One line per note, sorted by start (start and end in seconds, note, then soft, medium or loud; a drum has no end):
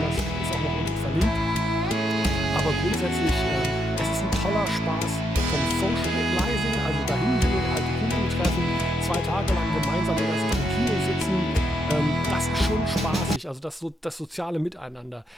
0.00 0.14 E1 loud
0.00 0.17 E2 loud
0.00 0.17 B2 medium
0.00 0.18 E3 medium
0.00 0.17 G#3 medium
0.00 0.16 B3 medium
0.00 0.16 E4 medium
0.00 0.16 E4 loud
0.00 0.16 G#4 medium
0.16 0.49 E1 medium
0.16 0.87 E2 medium
0.16 0.87 B2 medium
0.16 0.50 E3 medium
0.16 0.51 G#3 medium
0.16 0.52 B3 medium
0.16 0.54 E4 loud
0.16 0.91 E4 loud
0.16 0.84 G#4 medium
0.16 kick medium
0.16 snare loud
0.16 ride loud
0.51 0.83 E1 medium
0.51 1.20 E3 medium
0.51 1.19 G#3 medium
0.51 1.19 B3 medium
0.51 1.22 E4 medium
0.51 ride medium
0.85 1.22 G#1 loud
0.85 1.22 B3 soft
0.85 1.21 E4 medium
0.85 1.20 G#4 medium
0.85 ride medium
1.19 1.53 A1 medium
1.19 2.27 A2 medium
1.19 1.89 E3 loud
1.19 1.90 A3 medium
1.19 1.91 C#4 loud
1.19 1.91 E4 loud
1.19 1.92 E4 loud
1.19 1.91 A4 medium
1.19 kick loud
1.19 ride loud
1.55 1.87 A1 medium
1.55 ride medium
1.89 2.22 A2 loud
1.89 2.26 E3 medium
1.89 2.24 A3 medium
1.89 2.24 C#4 medium
1.89 2.23 E4 medium
1.89 2.96 G#4 loud
1.89 ride medium
2.23 2.56 F#1 loud
2.23 2.95 A2 medium
2.23 2.58 E3 medium
2.23 2.59 A3 medium
2.23 2.59 C#4 medium
2.23 2.61 E4 medium
2.23 kick medium
2.23 snare loud
2.23 ride loud
2.58 2.90 F#1 medium
2.58 3.28 E3 medium
2.58 3.29 A3 medium
2.58 3.29 C#4 medium
2.58 3.31 E4 medium
2.58 ride medium
2.91 3.25 E2 loud
2.91 3.26 A3 soft
2.91 3.26 C#4 soft
2.91 3.26 E4 soft
2.91 3.97 F#4 loud
2.91 3.26 A4 medium
2.91 ride medium
3.27 3.60 A1 loud
3.27 4.31 A2 medium
3.27 3.95 E3 medium
3.27 3.96 A3 medium
3.27 3.97 C#4 medium
3.27 3.98 E4 medium
3.27 3.96 A4 medium
3.27 kick loud
3.27 ride medium
3.31 3.99 E4 medium
3.63 3.94 A1 medium
3.63 ride medium
3.96 4.29 A1 medium
3.96 4.34 E3 medium
3.96 4.32 A3 medium
3.96 4.31 C#4 medium
3.96 4.30 E4 medium
3.96 4.31 A4 medium
3.96 ride medium
4.31 4.63 A1 medium
4.31 5.02 A2 medium
4.31 4.65 E3 medium
4.31 4.66 A3 medium
4.31 4.67 C#4 medium
4.31 4.69 E4 medium
4.31 5.06 E4 loud
4.31 5.00 A4 medium
4.31 kick medium
4.31 snare loud
4.31 ride loud
4.65 4.98 A1 medium
4.65 5.35 E3 medium
4.65 5.33 A3 medium
4.65 5.34 C#4 medium
4.65 5.38 E4 medium
4.65 ride medium
5.01 5.32 A1 medium
5.01 5.36 A3 soft
5.01 5.36 C#4 soft
5.01 5.36 E4 soft
5.01 5.35 A4 medium
5.01 ride medium
5.34 5.67 E1 medium
5.34 6.41 E2 medium
5.34 6.39 B2 medium
5.34 6.05 E3 medium
5.34 6.06 G#3 loud
5.34 6.07 B3 loud
5.34 5.99 E4 loud
5.34 6.04 G#4 medium
5.34 kick loud
5.34 crash loud
5.38 6.08 E4 medium
5.70 6.01 E1 medium
5.70 ride medium
6.03 6.36 E2 medium
6.03 6.40 E3 medium
6.03 6.39 G#3 medium
6.03 6.38 B3 medium
6.03 7.03 G#4 loud
6.03 6.38 G#4 medium
6.03 ride medium
6.08 6.38 E4 medium
6.38 6.70 C#2 medium
6.38 7.09 E2 medium
6.38 7.09 B2 medium
6.38 6.72 E3 medium
6.38 6.72 G#3 medium
6.38 6.74 B3 medium
6.38 6.75 E4 medium
6.38 7.08 G#4 medium
6.38 kick medium
6.38 snare loud
6.38 ride loud
6.72 7.05 C#2 medium
6.72 7.41 E3 medium
6.72 7.41 G#3 medium
6.72 7.42 B3 medium
6.72 7.44 E4 medium
6.72 ride medium
7.07 7.40 B1 medium
7.07 7.43 E4 medium
7.07 8.13 F#4 loud
7.07 7.43 G#4 soft
7.07 ride medium
7.11 7.42 B3 soft
7.40 7.73 E1 medium
7.40 8.44 E2 medium
7.40 8.45 B2 medium
7.40 8.08 E3 medium
7.40 8.09 G#3 medium
7.40 8.10 B3 medium
7.40 8.12 E4 medium
7.40 8.12 G#4 medium
7.40 kick loud
7.40 ride loud
7.77 8.08 E1 medium
7.77 ride medium
8.09 8.42 E1 loud
8.09 8.45 E3 medium
8.09 8.43 G#3 medium
8.09 8.43 B3 medium
8.09 8.45 E4 medium
8.09 8.43 E4 medium
8.09 ride medium
8.13 8.44 G#4 medium
8.43 8.77 E1 medium
8.43 9.15 E2 medium
8.43 9.15 B2 medium
8.43 8.76 E3 medium
8.43 8.77 G#3 medium
8.43 8.79 B3 medium
8.43 8.80 E4 medium
8.43 9.19 E4 loud
8.43 9.13 G#4 medium
8.43 kick medium
8.43 snare loud
8.43 ride loud
8.77 9.11 E1 medium
8.77 9.47 E3 medium
8.77 9.46 G#3 medium
8.77 9.47 B3 medium
8.77 9.49 E4 medium
8.77 ride medium
9.14 9.46 E1 loud
9.14 9.49 B3 soft
9.14 9.49 E4 medium
9.14 9.49 G#4 medium
9.14 ride medium
9.47 9.80 A1 medium
9.47 10.51 A2 medium
9.47 10.16 E3 medium
9.47 10.16 A3 medium
9.47 10.17 C#4 loud
9.47 10.18 E4 loud
9.47 10.19 E4 loud
9.47 10.18 A4 medium
9.47 kick medium
9.47 ride medium
9.83 10.15 A1 medium
9.83 ride medium
10.16 10.49 A2 medium
10.16 10.53 E3 medium
10.16 10.52 A3 medium
10.16 10.51 C#4 medium
10.16 10.50 E4 medium
10.16 10.54 G#4 loud
10.16 ride medium
10.50 10.83 F#1 medium
10.50 11.22 A2 medium
10.50 10.85 E3 medium
10.50 10.85 A3 medium
10.50 10.86 C#4 medium
10.50 10.88 E4 loud
10.50 11.22 F#4 loud
10.50 11.20 A4 medium
10.50 kick medium
10.50 snare loud
10.50 ride loud
10.85 11.18 F#1 medium
10.85 11.55 E3 medium
10.85 11.54 A3 medium
10.85 11.54 C#4 medium
10.85 11.57 E4 medium
10.85 ride medium
11.21 11.53 D#2 medium
11.21 11.54 A3 soft
11.21 11.55 C#4 soft
11.21 11.55 E4 medium
11.21 11.54 E4 medium
11.21 11.55 A4 medium
11.21 ride medium
11.54 11.88 E1 medium
11.54 12.59 E2 medium
11.54 12.59 B2 medium
11.54 12.23 E3 medium
11.54 12.24 G#3 medium
11.54 12.26 B3 loud
11.54 13.25 E4 loud
11.54 12.27 E4 medium
11.54 12.25 G#4 medium
11.54 kick loud
11.54 ride medium
11.89 12.21 E1 medium
11.89 ride medium
12.24 12.57 E1 medium
12.24 12.59 E3 medium
12.24 12.59 G#3 medium
12.24 12.58 B3 medium
12.24 12.57 E4 medium
12.24 12.59 G#4 medium
12.24 ride medium
12.58 12.91 E1 loud
12.58 13.30 E2 medium
12.58 13.29 B2 medium
12.58 12.92 E3 medium
12.58 12.94 G#3 medium
12.58 12.95 B3 medium
12.58 12.96 E4 medium
12.58 13.27 G#4 medium
12.58 kick medium
12.58 snare medium
12.93 13.25 E1 medium
12.93 13.36 E3 medium
12.93 13.36 G#3 medium
12.93 13.36 B3 medium
12.93 13.36 E4 medium
12.93 snare medium
13.13 snare medium
13.27 13.36 E1 medium
13.27 13.36 B3 medium
13.27 13.36 E4 medium
13.27 13.36 G#4 medium
13.27 snare loud